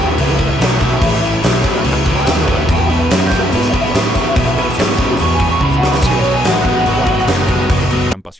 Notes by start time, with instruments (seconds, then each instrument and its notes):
Already playing: picked electric bass D#2, overdriven electric guitar A2 F#3, tonewheel organ A3 C#4 E4 C#5
0.07 lead electric guitar E5
0.17 picked electric bass C#2, overdriven electric guitar A2 E3, lead electric guitar B4, crash
0.35 overdriven electric guitar A2 E3, lead electric guitar E5
0.39 kick, crash
0.48 lead electric guitar E5
0.58 picked electric bass B1, overdriven electric guitar A2 F#3, crash
0.62 snare
0.79 overdriven electric guitar A2 F#3, kick, crash
1.01 picked electric bass A1, overdriven electric guitar A2 E3, kick, crash
1.21 overdriven electric guitar A2 E3, crash
1.43 picked electric bass B1, overdriven electric guitar A2 F#3, snare, crash
1.64 overdriven electric guitar A2 F#3, muted picked electric bass stroke, kick, crash
1.84 picked electric bass C#2, overdriven electric guitar A2 E3, crash
2.06 overdriven electric guitar A2 E3, kick, crash
2.16 lead electric guitar G5, snare
2.26 picked electric bass D#2, overdriven electric guitar A2 F#3, lead electric guitar E5, snare, crash
2.45 overdriven electric guitar A2, lead electric guitar B4, kick, snare, crash
2.49 overdriven electric guitar F#3
2.58 lead electric guitar E5
2.69 picked electric bass E2, overdriven electric guitar E2 B2, tonewheel organ C4 F4 A4 F5, kick, crash
2.73 lead electric guitar G5
2.84 tonewheel organ B3 E4 G#4 E5, lead electric guitar E5
2.90 overdriven electric guitar E2 B2, crash
2.99 lead electric guitar B4
3.11 overdriven electric guitar E2 C#3, picked electric bass F#2, lead electric guitar E5, snare, crash
3.27 lead electric guitar G5
3.31 overdriven electric guitar E2 C#3, kick, crash
3.41 lead electric guitar E5
3.51 overdriven electric guitar E2 B2, picked electric bass G#2, lead electric guitar B4, crash
3.70 lead electric guitar E5
3.74 overdriven electric guitar E2 B2, muted picked electric bass stroke, kick, crash
3.81 lead electric guitar E5, snare
3.94 overdriven electric guitar E2 C#3, picked electric bass A2, snare, crash
4.14 overdriven electric guitar E2 C#3, muted picked electric bass stroke, kick, snare, crash
4.35 overdriven electric guitar E2 B2, picked electric bass B2, kick, crash
4.56 overdriven electric guitar E2 B2, muted picked electric bass stroke, crash
4.78 overdriven electric guitar E2 C#3, picked electric bass G#2, snare, crash
4.98 overdriven electric guitar E2 C#3, kick, crash
5.19 overdriven electric guitar E2 B2, picked electric bass E2, lead electric guitar C#6, crash
5.34 lead electric guitar G#5
5.40 overdriven electric guitar E2 B2, kick, crash
5.48 lead electric guitar C#6
5.60 picked electric bass C#2, overdriven electric guitar E2 C#3, lead electric guitar B5, kick
5.78 overdriven electric guitar E2 C#3, lead electric guitar F#5
5.83 snare
5.92 lead electric guitar B5, snare
6.00 picked electric bass B1, overdriven electric guitar B2 F#3, tonewheel organ C4 E4 G4 E5, kick, crash
6.06 lead electric guitar G#5
6.16 tonewheel organ B3 D#4 F#4 D#5, lead electric guitar C#5
6.24 overdriven electric guitar B2 F#3, crash
6.34 lead electric guitar G#5
6.45 picked electric bass A1, overdriven electric guitar B2 G#3, lead electric guitar F#5, snare, crash
6.65 overdriven electric guitar B2 G#3, kick, crash
6.86 picked electric bass G#1, overdriven electric guitar B2 F#3, crash
7.07 overdriven electric guitar B2 F#3, kick, crash
7.19 snare
7.27 picked electric bass F#1, overdriven electric guitar B2 G#3, snare, crash
7.49 overdriven electric guitar B2 G#3, kick, crash
7.70 picked electric bass F#1, overdriven electric guitar B2 F#3, kick, crash
7.91 overdriven electric guitar B2 F#3, crash